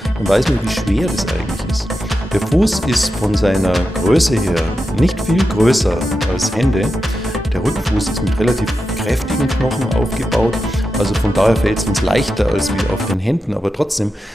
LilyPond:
<<
  \new Staff \with { instrumentName = "Acid bass" } { \time 4/4 \key g \mixolydian \tempo 4 = 146 a16 r16 a16 r16 a16 a16 a16 a16 a16 r16 a16 g16 a16 r16 c'16 r16 | a16 r16 a16 r16 a16 a16 a16 a16 a16 r16 g16 a16 a8 b16 r16 | a16 r16 a16 r16 a16 a16 a16 a16 a16 r16 a16 g16 a16 r16 c'16 r16 | a16 r16 a16 r16 a16 a16 a16 a16 a16 r16 a16 g16 a16 r16 c'16 r16 |
a16 r16 a16 r16 a16 a16 a16 a16 a16 r16 a16 g16 a16 r16 c'16 r16 | a16 r16 a16 r16 a16 a16 a16 a16 a16 r16 g16 a16 a16 r16 a16 r16 | a16 r16 a16 r16 a16 a16 a16 a16 a16 r16 a16 g16 a16 r16 c'16 r16 | a16 r16 a16 r16 a16 a16 a16 a16 a16 r16 a16 g16 a16 r16 c'16 r16 | }
  \new Staff \with { instrumentName = "Analog synth lead" } { \time 4/4 \key g \mixolydian r1 | r1 | e'16 a16 a16 a16 c'16 a16 a16 e'16 a16 a16 c'16 a16 a16 b16 a16 a16 | c'16 a16 a16 a16 e'16 a16 a16 a16 d'4.~ d'16 r16 |
g'16 a16 a16 a16 e'16 a16 a16 g'16 a16 a16 e'16 a16 a16 d'16 a16 a16 | e'16 a16 a16 a16 d'16 a16 a16 a16 c'4.~ c'16 r16 | e'16 a16 a16 a16 c'16 a16 a16 e'16 a16 a16 c'16 a16 a16 b16 a16 a16 | c'16 a16 a16 a16 e'16 a16 a16 a16 d'4.~ d'16 r16 | }
  \new Staff \with { instrumentName = "Synth drone" } { \time 4/4 \key g \mixolydian a1~ | a1 | a1~ | a1~ |
a1~ | a1~ | a1~ | a1 | }
  \new Staff \with { instrumentName = "Analog synth bass" } { \clef bass \time 4/4 \key g \mixolydian r16 a,,16 a,,16 a,,16 r16 a,,16 a,,16 a,,16 r16 a,,16 a,,16 a,,16 r16 a,16 g,,16 g,,16 | r16 a,,16 a,,16 a,,16 r16 a,,16 a,,16 a,16 r16 d,16 d,16 d,16 r16 a,,16 a,,16 a,,16 | r16 a,,16 a,,16 a,,16 r16 a,,16 a,,16 a,,16 r16 a,,16 a,,16 a,,16 r16 a,16 g,,16 g,,16 | r16 a,,16 a,,16 a,,16 r16 a,,16 a,,16 a,16 r16 d,16 d,16 d,16 r16 a,16 a,16 a,16 |
r16 a,,16 a,,16 a,,16 r16 a,,16 a,,16 a,,16 r16 a,,16 a,,16 a,,16 r16 a,16 g,,16 g,,16 | r16 a,,16 a,,16 a,,16 r16 a,,16 a,,16 a,16 r16 d,16 d,16 d,16 r16 a,16 a,16 a,16 | r16 a,,16 a,,16 a,,16 r16 a,,16 a,,16 a,,16 r16 a,,16 a,,16 a,,16 r16 a,16 g,,16 g,,16 | r16 a,,16 a,,16 a,,16 r16 a,,16 a,,16 a,16 r16 d,16 d,16 d,16 r16 a,16 a,16 a,16 | }
  \new DrumStaff \with { instrumentName = "Drums" } \drummode { \time 4/4 <hh bd ss>8 hho16 hh16 <hc hh bd ss>8 hho16 <hh ss>16 <hh bd>8 hho16 <hh ss>16 <hc hh bd>8 hho16 <hh ss>16 | <hh bd>8 <hho ss>16 hh16 <hc hh bd>8 <hho ss>16 hh16 <hh bd>8 <hho ss>16 hh16 <hc hh bd>16 <hc ss>16 hho16 hh16 | <hh bd>8 hho16 <hh ss>16 <hc hh bd>8 <hho ss>16 hh16 <hh bd>8 <hho ss>16 hh16 <hc hh bd>8 <hho ss>16 hh16 | <hh bd>16 ss16 hho16 hh16 <hc hh bd>16 ss16 hho16 hh16 <hh bd>16 ss16 hho16 hh16 <hc hh bd ss>8 hho16 hh16 |
<hh bd ss>8 hho16 hh16 <hc hh bd ss>8 hho16 <hh ss>16 <hh bd>8 hho16 <hh ss>16 <hc hh bd>8 hho16 <hh ss>16 | <hh bd>8 <hho ss>16 hh16 <hc hh bd>8 <hho ss>16 hh16 <hh bd>8 <hho ss>16 hh16 <hc hh bd>16 ss16 hho16 hh16 | <hh bd>8 hho16 <hh ss>16 <hc hh bd>8 <hho ss>16 hh16 <hh bd>8 <hho ss>16 hh16 <hc hh bd>8 <hho ss>16 hh16 | <hh bd>16 ss16 hho16 hh16 <hc hh bd>16 ss16 hho16 hh16 <hh bd>16 ss16 hho16 hh16 <hc hh bd ss>8 hho16 hh16 | }
>>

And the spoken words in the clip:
dann weiß man, wie schwer das eigentlich ist. Der Fuß ist von seiner Größe her nicht viel größer als Hände. Der Rückfuß ist mit relativ kräftigen Knochen aufgebaut, also von daher fällt es uns leichter als wie auf den Händen, aber trotzdem,